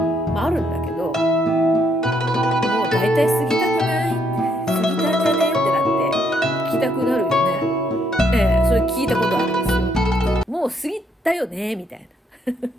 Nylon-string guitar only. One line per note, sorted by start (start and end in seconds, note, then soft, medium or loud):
0.00 0.44 B3 soft
0.00 0.45 E4 soft
0.00 0.45 G#4 medium
0.27 0.84 B2 medium
0.57 0.85 D#4 soft
0.57 0.85 E4 soft
0.57 0.86 G#4 medium
0.86 1.09 D#4 soft
0.86 1.09 E4 soft
0.86 1.10 G#4 medium
1.15 1.73 E3 medium
1.46 1.74 B3 medium
1.46 1.73 E4 soft
1.46 1.74 G4 medium
1.75 2.22 B3 medium
1.75 2.22 E4 soft
1.75 2.22 G4 soft
2.04 2.61 B2 medium
2.34 2.61 B3 medium
2.34 2.62 E4 soft
2.34 2.62 G4 medium
2.62 3.10 B3 soft
2.62 3.10 E4 medium
2.62 3.10 G4 medium
2.91 3.48 B2 medium
3.23 3.49 B3 soft
3.23 3.49 E4 soft
3.23 3.50 G4 soft
3.50 3.98 B3 soft
3.50 3.98 E4 soft
3.50 3.98 G4 medium
3.80 4.37 B2 medium
4.10 4.36 B3 soft
4.10 4.37 E4 soft
4.10 4.37 G4 medium
4.37 4.60 B3 medium
4.37 4.61 E4 soft
4.37 4.61 G4 medium
4.67 5.24 F#3 medium
4.97 5.24 E4 medium
4.97 5.24 F#4 soft
4.97 5.25 A#4 medium
5.25 5.72 E4 medium
5.25 5.73 F#4 soft
5.25 5.73 A#4 medium
5.55 6.12 C#3 medium
5.85 6.14 E4 medium
5.85 6.14 F#4 medium
5.85 6.14 A#4 medium
6.15 6.62 E4 medium
6.15 6.62 F#4 soft
6.15 6.62 A#4 medium
6.43 7.00 C#3 medium
6.73 7.00 E4 soft
6.73 7.01 F#4 soft
6.73 7.01 A#4 medium
7.01 7.49 E4 soft
7.01 7.49 F#4 soft
7.01 7.50 A#4 medium
7.29 7.87 C#3 medium
7.61 7.89 E4 soft
7.61 7.89 F#4 soft
7.61 7.90 A#4 soft
7.90 8.13 E4 medium
7.90 8.13 F#4 soft
7.90 8.13 A#4 medium
8.19 8.76 B3 medium
8.49 8.78 E4 soft
8.49 8.78 F#4 soft
8.49 8.78 B4 medium
8.79 9.26 E4 medium
8.79 9.26 F#4 soft
8.79 9.26 B4 medium
9.07 9.64 F#3 medium
9.36 9.64 E4 medium
9.36 9.64 F#4 soft
9.36 9.65 B4 medium
9.65 9.88 E4 soft
9.65 9.88 F#4 soft
9.65 9.89 B4 medium
9.95 10.43 B3 medium
10.25 10.43 F#4 soft
10.25 10.43 B4 soft
10.25 10.43 D#5 medium